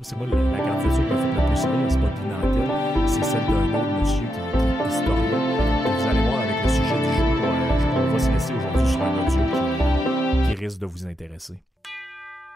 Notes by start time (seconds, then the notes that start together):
0.06 C3 E3 G3 E4 G4
0.32 C2 C4
0.59 D4
0.85 C2 E4
1.11 C4
1.37 C2 D4
1.64 C4
1.90 C2
2.17 B2 D3 D4 G4
2.43 G1 C4
2.69 D4
2.95 G1 E4
3.22 D4
3.48 G1 E4
3.74 D4
4.01 G1
4.27 C3 F3 A3 F4 A4
4.53 A1 C4
4.80 D4
5.06 A1 E4
5.32 C4
5.58 A1 D4
5.85 C4
6.11 A1
6.38 E3 E4
6.64 A1 C4
6.90 D4
7.17 A1 E4
7.43 C4
7.69 A1 D4
7.96 C4
8.22 A1
8.48 G3 E4 G4
8.74 C2 C4
9.00 D4
9.27 C2 E4
9.53 C4
9.79 C2 D4
10.06 C4
10.32 C2